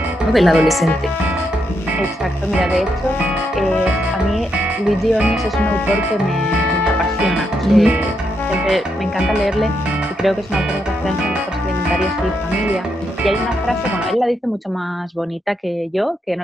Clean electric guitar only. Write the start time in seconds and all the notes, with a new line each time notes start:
Already playing: C#4 E4 A4
0.54 C#4 E4 A4
1.20 C#4 E4 A4
1.87 C#4 E4 A4
2.54 C#4 E4 A4
3.19 B3 E4 G#4
3.85 B3 E4 F#4
4.53 B3 E4 F#4
5.19 B3 E4 G#4
5.86 C#4 E4 A4
6.53 C#4 E4 A4
7.19 C#4 E4 B4
7.85 C#4 E4 A4
8.52 C#4 E4 A4
9.19 C#4 E4 B4
9.86 D4 F#4 A4
10.53 D4 F#4 B4
11.19 B3 E4 G#4
11.86 B3 E4 G#4
12.52 C#4 E4 A4
13.18 C#4 E4 A4
13.84 C#4 E4 A4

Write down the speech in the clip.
¿no? del adolescente. Exacto, mira, de hecho, eh, a mí Luigi Onis es un autor que me, apasiona. Eh, siempre me encanta leerle y creo que es un autor de referencia en trastornos alimentarios y familia. Y hay una frase, bueno, él la dice mucho más bonita que yo, que no